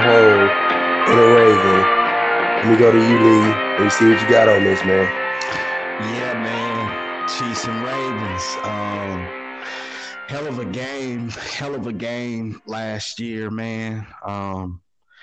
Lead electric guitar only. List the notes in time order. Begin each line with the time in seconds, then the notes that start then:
0.01 F5
0.34 D#5
1.02 D5
3.10 C5
3.44 D#5
3.78 G5
4.12 A#5
5.17 A5
6.54 C5
6.89 D#5
7.58 D#5
7.93 C5
8.26 C5
9.63 A#5
9.80 G5
9.97 F#5
10.13 F5
10.32 D#5
10.49 C5
10.66 A#4
10.83 G4
11.02 F#4
11.19 F4
11.36 D#4
11.71 F4